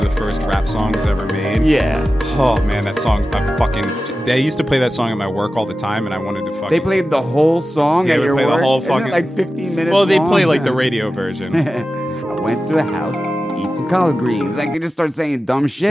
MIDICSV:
0, 0, Header, 1, 7, 480
1, 0, Start_track
1, 0, Key_signature, -4, "minor"
1, 0, Tempo, 508475
1, 22, Time_signature, 4, 2, 24, 8
1, 13917, End_track
2, 0, Start_track
2, 0, Title_t, "Analog synth lead"
2, 0, Program_c, 0, 81
2, 3868, Note_on_c, 0, 68, 95
2, 4824, Note_on_c, 0, 70, 106
2, 4838, Note_off_c, 0, 68, 0
2, 5300, Note_on_c, 0, 72, 117
2, 5314, Note_off_c, 0, 70, 0
2, 6745, Note_on_c, 0, 70, 89
2, 6759, Note_off_c, 0, 72, 0
2, 7464, Note_off_c, 0, 70, 0
2, 11062, Note_on_c, 0, 72, 109
2, 11508, Note_off_c, 0, 72, 0
2, 11554, Note_on_c, 0, 68, 101
2, 11995, Note_off_c, 0, 68, 0
2, 12030, Note_on_c, 0, 70, 99
2, 12250, Note_off_c, 0, 70, 0
2, 12267, Note_on_c, 0, 72, 110
2, 12993, Note_on_c, 0, 70, 101
2, 13007, Note_off_c, 0, 72, 0
2, 13473, Note_on_c, 0, 68, 109
2, 13487, Note_off_c, 0, 70, 0
2, 13917, Note_off_c, 0, 68, 0
2, 13917, End_track
3, 0, Start_track
3, 0, Title_t, "Tine electric piano"
3, 0, Program_c, 1, 4
3, 0, Note_on_c, 1, 63, 89
3, 0, Note_on_c, 1, 67, 84
3, 0, Note_on_c, 1, 70, 80
3, 0, Note_on_c, 1, 73, 84
3, 0, Note_on_c, 1, 75, 94
3, 850, Note_off_c, 1, 63, 0
3, 850, Note_off_c, 1, 67, 0
3, 850, Note_off_c, 1, 70, 0
3, 850, Note_off_c, 1, 73, 0
3, 850, Note_off_c, 1, 75, 0
3, 880, Note_on_c, 1, 73, 77
3, 881, Note_on_c, 1, 63, 86
3, 881, Note_on_c, 1, 75, 94
3, 882, Note_on_c, 1, 67, 80
3, 882, Note_on_c, 1, 70, 82
3, 1097, Note_off_c, 1, 63, 0
3, 1097, Note_off_c, 1, 67, 0
3, 1097, Note_off_c, 1, 73, 0
3, 1097, Note_off_c, 1, 75, 0
3, 1098, Note_off_c, 1, 70, 0
3, 1363, Note_on_c, 1, 63, 75
3, 1363, Note_on_c, 1, 67, 69
3, 1363, Note_on_c, 1, 70, 64
3, 1364, Note_on_c, 1, 73, 67
3, 1364, Note_on_c, 1, 79, 77
3, 1809, Note_off_c, 1, 63, 0
3, 1809, Note_off_c, 1, 67, 0
3, 1809, Note_off_c, 1, 70, 0
3, 1810, Note_off_c, 1, 73, 0
3, 1810, Note_off_c, 1, 79, 0
3, 1839, Note_on_c, 1, 63, 99
3, 1840, Note_on_c, 1, 67, 85
3, 1840, Note_on_c, 1, 70, 82
3, 1840, Note_on_c, 1, 73, 90
3, 1841, Note_on_c, 1, 75, 102
3, 2767, Note_off_c, 1, 63, 0
3, 2768, Note_off_c, 1, 67, 0
3, 2768, Note_off_c, 1, 70, 0
3, 2768, Note_off_c, 1, 73, 0
3, 2768, Note_off_c, 1, 75, 0
3, 2801, Note_on_c, 1, 63, 74
3, 2801, Note_on_c, 1, 67, 70
3, 2801, Note_on_c, 1, 70, 69
3, 2802, Note_on_c, 1, 73, 71
3, 2802, Note_on_c, 1, 75, 87
3, 3121, Note_off_c, 1, 63, 0
3, 3121, Note_off_c, 1, 67, 0
3, 3121, Note_off_c, 1, 70, 0
3, 3121, Note_off_c, 1, 73, 0
3, 3121, Note_off_c, 1, 75, 0
3, 3139, Note_on_c, 1, 63, 95
3, 3139, Note_on_c, 1, 67, 85
3, 3139, Note_on_c, 1, 73, 89
3, 3139, Note_on_c, 1, 79, 104
3, 3140, Note_on_c, 1, 70, 86
3, 3260, Note_off_c, 1, 63, 0
3, 3260, Note_off_c, 1, 79, 0
3, 3261, Note_off_c, 1, 67, 0
3, 3261, Note_off_c, 1, 70, 0
3, 3261, Note_off_c, 1, 73, 0
3, 3281, Note_on_c, 1, 70, 74
3, 3281, Note_on_c, 1, 73, 76
3, 3282, Note_on_c, 1, 63, 79
3, 3282, Note_on_c, 1, 67, 74
3, 3282, Note_on_c, 1, 77, 88
3, 3488, Note_off_c, 1, 67, 0
3, 3488, Note_off_c, 1, 70, 0
3, 3488, Note_off_c, 1, 73, 0
3, 3489, Note_off_c, 1, 63, 0
3, 3489, Note_off_c, 1, 77, 0
3, 3521, Note_on_c, 1, 70, 65
3, 3522, Note_on_c, 1, 63, 74
3, 3522, Note_on_c, 1, 73, 69
3, 3522, Note_on_c, 1, 77, 81
3, 3523, Note_on_c, 1, 67, 68
3, 3641, Note_off_c, 1, 63, 0
3, 3641, Note_off_c, 1, 67, 0
3, 3641, Note_off_c, 1, 70, 0
3, 3641, Note_off_c, 1, 73, 0
3, 3641, Note_off_c, 1, 77, 0
3, 3859, Note_on_c, 1, 63, 69
3, 3859, Note_on_c, 1, 72, 63
3, 3859, Note_on_c, 1, 75, 73
3, 3860, Note_on_c, 1, 65, 63
3, 3860, Note_on_c, 1, 68, 65
3, 7677, Note_off_c, 1, 63, 0
3, 7677, Note_off_c, 1, 65, 0
3, 7677, Note_off_c, 1, 68, 0
3, 7677, Note_off_c, 1, 72, 0
3, 7677, Note_off_c, 1, 75, 0
3, 7700, Note_on_c, 1, 63, 64
3, 7701, Note_on_c, 1, 67, 63
3, 7702, Note_on_c, 1, 61, 71
3, 7702, Note_on_c, 1, 70, 63
3, 7702, Note_on_c, 1, 75, 78
3, 11517, Note_off_c, 1, 63, 0
3, 11518, Note_off_c, 1, 61, 0
3, 11518, Note_off_c, 1, 67, 0
3, 11518, Note_off_c, 1, 70, 0
3, 11518, Note_off_c, 1, 75, 0
3, 11539, Note_on_c, 1, 63, 71
3, 11539, Note_on_c, 1, 65, 64
3, 11539, Note_on_c, 1, 68, 66
3, 11540, Note_on_c, 1, 72, 64
3, 11540, Note_on_c, 1, 75, 77
3, 13917, Note_off_c, 1, 63, 0
3, 13917, Note_off_c, 1, 65, 0
3, 13917, Note_off_c, 1, 68, 0
3, 13917, Note_off_c, 1, 72, 0
3, 13917, Note_off_c, 1, 75, 0
3, 13917, End_track
4, 0, Start_track
4, 0, Title_t, "Synth pluck"
4, 0, Program_c, 2, 84
4, 25, Note_on_c, 2, 75, 84
4, 150, Note_off_c, 2, 75, 0
4, 265, Note_on_c, 2, 58, 73
4, 398, Note_off_c, 2, 58, 0
4, 407, Note_on_c, 2, 58, 77
4, 459, Note_off_c, 2, 58, 0
4, 646, Note_on_c, 2, 63, 76
4, 739, Note_off_c, 2, 63, 0
4, 747, Note_on_c, 2, 58, 74
4, 872, Note_off_c, 2, 58, 0
4, 984, Note_on_c, 2, 61, 81
4, 1110, Note_off_c, 2, 61, 0
4, 1126, Note_on_c, 2, 67, 99
4, 1178, Note_off_c, 2, 67, 0
4, 1365, Note_on_c, 2, 75, 77
4, 1453, Note_off_c, 2, 75, 0
4, 1465, Note_on_c, 2, 75, 81
4, 1590, Note_off_c, 2, 75, 0
4, 1706, Note_on_c, 2, 58, 75
4, 1833, Note_off_c, 2, 58, 0
4, 1844, Note_on_c, 2, 58, 80
4, 1897, Note_off_c, 2, 58, 0
4, 2084, Note_on_c, 2, 63, 73
4, 2177, Note_off_c, 2, 63, 0
4, 2182, Note_on_c, 2, 58, 73
4, 2309, Note_off_c, 2, 58, 0
4, 2422, Note_on_c, 2, 61, 81
4, 2549, Note_off_c, 2, 61, 0
4, 2560, Note_on_c, 2, 67, 97
4, 2615, Note_off_c, 2, 67, 0
4, 2801, Note_on_c, 2, 75, 76
4, 2886, Note_off_c, 2, 75, 0
4, 2898, Note_on_c, 2, 75, 81
4, 3027, Note_off_c, 2, 75, 0
4, 3139, Note_on_c, 2, 58, 73
4, 3269, Note_off_c, 2, 58, 0
4, 3281, Note_on_c, 2, 58, 77
4, 3335, Note_off_c, 2, 58, 0
4, 3518, Note_on_c, 2, 63, 74
4, 3614, Note_off_c, 2, 63, 0
4, 3616, Note_on_c, 2, 58, 76
4, 3746, Note_off_c, 2, 58, 0
4, 11682, Note_on_c, 2, 65, 69
4, 11776, Note_off_c, 2, 65, 0
4, 11781, Note_on_c, 2, 60, 70
4, 11909, Note_off_c, 2, 60, 0
4, 12019, Note_on_c, 2, 63, 82
4, 12148, Note_off_c, 2, 63, 0
4, 12160, Note_on_c, 2, 68, 92
4, 12215, Note_off_c, 2, 68, 0
4, 12401, Note_on_c, 2, 77, 70
4, 12490, Note_off_c, 2, 77, 0
4, 12501, Note_on_c, 2, 77, 77
4, 12629, Note_off_c, 2, 77, 0
4, 12740, Note_on_c, 2, 60, 67
4, 12867, Note_off_c, 2, 60, 0
4, 12879, Note_on_c, 2, 60, 71
4, 12934, Note_off_c, 2, 60, 0
4, 13121, Note_on_c, 2, 65, 73
4, 13216, Note_off_c, 2, 65, 0
4, 13220, Note_on_c, 2, 60, 72
4, 13348, Note_off_c, 2, 60, 0
4, 13461, Note_on_c, 2, 63, 77
4, 13588, Note_off_c, 2, 63, 0
4, 13600, Note_on_c, 2, 68, 97
4, 13655, Note_off_c, 2, 68, 0
4, 13842, Note_on_c, 2, 77, 70
4, 13917, Note_off_c, 2, 77, 0
4, 13917, End_track
5, 0, Start_track
5, 0, Title_t, "Analog synth pad"
5, 0, Program_c, 3, 89
5, 15, Note_on_c, 3, 67, 83
5, 16, Note_on_c, 3, 63, 68
5, 19, Note_on_c, 3, 55, 70
5, 20, Note_on_c, 3, 58, 73
5, 21, Note_on_c, 3, 49, 75
5, 1919, Note_off_c, 3, 67, 0
5, 1936, Note_on_c, 3, 65, 84
5, 3821, Note_off_c, 3, 63, 0
5, 3823, Note_off_c, 3, 49, 0
5, 3823, Note_off_c, 3, 55, 0
5, 3823, Note_off_c, 3, 58, 0
5, 3840, Note_off_c, 3, 65, 0
5, 3860, Note_on_c, 3, 48, 73
5, 3860, Note_on_c, 3, 68, 83
5, 3861, Note_on_c, 3, 56, 67
5, 3861, Note_on_c, 3, 63, 65
5, 3862, Note_on_c, 3, 53, 62
5, 7663, Note_off_c, 3, 48, 0
5, 7663, Note_off_c, 3, 68, 0
5, 7664, Note_off_c, 3, 53, 0
5, 7664, Note_off_c, 3, 56, 0
5, 7664, Note_off_c, 3, 63, 0
5, 7698, Note_on_c, 3, 58, 67
5, 7699, Note_on_c, 3, 67, 79
5, 7700, Note_on_c, 3, 49, 70
5, 7700, Note_on_c, 3, 55, 67
5, 7701, Note_on_c, 3, 63, 67
5, 11502, Note_off_c, 3, 58, 0
5, 11503, Note_off_c, 3, 49, 0
5, 11503, Note_off_c, 3, 55, 0
5, 11503, Note_off_c, 3, 67, 0
5, 11545, Note_on_c, 3, 68, 79
5, 11546, Note_on_c, 3, 56, 69
5, 11547, Note_on_c, 3, 53, 69
5, 11550, Note_on_c, 3, 48, 72
5, 13917, Note_off_c, 3, 48, 0
5, 13917, Note_off_c, 3, 53, 0
5, 13917, Note_off_c, 3, 56, 0
5, 13917, Note_off_c, 3, 63, 0
5, 13917, Note_off_c, 3, 68, 0
5, 13917, End_track
6, 0, Start_track
6, 0, Title_t, "808-style bass"
6, 0, Program_c, 4, 38
6, 20, Note_on_c, 4, 27, 96
6, 1158, Note_off_c, 4, 27, 0
6, 1697, Note_on_c, 4, 31, 76
6, 2597, Note_off_c, 4, 31, 0
6, 2898, Note_on_c, 4, 34, 100
6, 3062, Note_off_c, 4, 34, 0
6, 3139, Note_on_c, 4, 31, 108
6, 3302, Note_off_c, 4, 31, 0
6, 13917, End_track
7, 0, Start_track
7, 0, Title_t, "Drums"
7, 21, Note_on_c, 9, 36, 109
7, 22, Note_on_c, 9, 82, 84
7, 116, Note_off_c, 9, 36, 0
7, 116, Note_off_c, 9, 82, 0
7, 161, Note_on_c, 9, 37, 81
7, 163, Note_on_c, 9, 82, 47
7, 256, Note_off_c, 9, 37, 0
7, 257, Note_off_c, 9, 82, 0
7, 260, Note_on_c, 9, 82, 46
7, 354, Note_off_c, 9, 82, 0
7, 401, Note_on_c, 9, 82, 84
7, 495, Note_off_c, 9, 82, 0
7, 500, Note_on_c, 9, 37, 73
7, 501, Note_on_c, 9, 36, 94
7, 501, Note_on_c, 9, 82, 45
7, 594, Note_off_c, 9, 37, 0
7, 595, Note_off_c, 9, 82, 0
7, 596, Note_off_c, 9, 36, 0
7, 643, Note_on_c, 9, 45, 86
7, 644, Note_on_c, 9, 82, 52
7, 737, Note_off_c, 9, 45, 0
7, 739, Note_off_c, 9, 82, 0
7, 743, Note_on_c, 9, 82, 85
7, 838, Note_off_c, 9, 82, 0
7, 884, Note_on_c, 9, 37, 88
7, 886, Note_on_c, 9, 82, 51
7, 979, Note_off_c, 9, 37, 0
7, 980, Note_off_c, 9, 82, 0
7, 981, Note_on_c, 9, 36, 110
7, 983, Note_on_c, 9, 82, 49
7, 1075, Note_off_c, 9, 36, 0
7, 1078, Note_off_c, 9, 82, 0
7, 1125, Note_on_c, 9, 82, 49
7, 1219, Note_off_c, 9, 82, 0
7, 1222, Note_on_c, 9, 37, 73
7, 1222, Note_on_c, 9, 45, 72
7, 1223, Note_on_c, 9, 82, 85
7, 1316, Note_off_c, 9, 37, 0
7, 1316, Note_off_c, 9, 45, 0
7, 1318, Note_off_c, 9, 82, 0
7, 1365, Note_on_c, 9, 82, 48
7, 1460, Note_off_c, 9, 82, 0
7, 1460, Note_on_c, 9, 36, 94
7, 1463, Note_on_c, 9, 82, 82
7, 1555, Note_off_c, 9, 36, 0
7, 1558, Note_off_c, 9, 82, 0
7, 1605, Note_on_c, 9, 82, 46
7, 1699, Note_off_c, 9, 82, 0
7, 1700, Note_on_c, 9, 37, 87
7, 1700, Note_on_c, 9, 45, 88
7, 1701, Note_on_c, 9, 82, 81
7, 1794, Note_off_c, 9, 37, 0
7, 1794, Note_off_c, 9, 45, 0
7, 1795, Note_off_c, 9, 82, 0
7, 1843, Note_on_c, 9, 82, 48
7, 1937, Note_off_c, 9, 82, 0
7, 1941, Note_on_c, 9, 36, 107
7, 1942, Note_on_c, 9, 82, 91
7, 2036, Note_off_c, 9, 36, 0
7, 2036, Note_off_c, 9, 82, 0
7, 2082, Note_on_c, 9, 37, 92
7, 2084, Note_on_c, 9, 82, 47
7, 2177, Note_off_c, 9, 37, 0
7, 2178, Note_off_c, 9, 82, 0
7, 2182, Note_on_c, 9, 82, 52
7, 2276, Note_off_c, 9, 82, 0
7, 2323, Note_on_c, 9, 82, 86
7, 2417, Note_off_c, 9, 82, 0
7, 2421, Note_on_c, 9, 36, 94
7, 2422, Note_on_c, 9, 37, 74
7, 2423, Note_on_c, 9, 82, 50
7, 2515, Note_off_c, 9, 36, 0
7, 2516, Note_off_c, 9, 37, 0
7, 2517, Note_off_c, 9, 82, 0
7, 2562, Note_on_c, 9, 45, 85
7, 2564, Note_on_c, 9, 82, 49
7, 2657, Note_off_c, 9, 45, 0
7, 2658, Note_off_c, 9, 82, 0
7, 2663, Note_on_c, 9, 82, 85
7, 2757, Note_off_c, 9, 82, 0
7, 2801, Note_on_c, 9, 37, 94
7, 2802, Note_on_c, 9, 82, 50
7, 2895, Note_off_c, 9, 37, 0
7, 2896, Note_off_c, 9, 82, 0
7, 2901, Note_on_c, 9, 36, 115
7, 2903, Note_on_c, 9, 82, 49
7, 2995, Note_off_c, 9, 36, 0
7, 2997, Note_off_c, 9, 82, 0
7, 3043, Note_on_c, 9, 82, 49
7, 3137, Note_off_c, 9, 82, 0
7, 3140, Note_on_c, 9, 37, 75
7, 3140, Note_on_c, 9, 45, 78
7, 3141, Note_on_c, 9, 82, 85
7, 3234, Note_off_c, 9, 37, 0
7, 3234, Note_off_c, 9, 45, 0
7, 3236, Note_off_c, 9, 82, 0
7, 3282, Note_on_c, 9, 82, 50
7, 3376, Note_off_c, 9, 82, 0
7, 3378, Note_on_c, 9, 45, 83
7, 3379, Note_on_c, 9, 82, 90
7, 3380, Note_on_c, 9, 36, 98
7, 3472, Note_off_c, 9, 45, 0
7, 3473, Note_off_c, 9, 82, 0
7, 3474, Note_off_c, 9, 36, 0
7, 3520, Note_on_c, 9, 82, 50
7, 3614, Note_off_c, 9, 82, 0
7, 3618, Note_on_c, 9, 37, 93
7, 3619, Note_on_c, 9, 82, 87
7, 3712, Note_off_c, 9, 37, 0
7, 3713, Note_off_c, 9, 82, 0
7, 3762, Note_on_c, 9, 82, 49
7, 3857, Note_off_c, 9, 82, 0
7, 13917, End_track
0, 0, End_of_file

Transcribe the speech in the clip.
the first rap songs ever made Yeah, oh man that song uh, fucking they used to play that song at my work all the time and i wanted to fucking they played the whole song Yeah, at they your would play the work. whole Isn't it fucking- like 15 minutes. well they long? play like the radio version I went to a house to eat some collard greens. Like they just start saying dumb shit.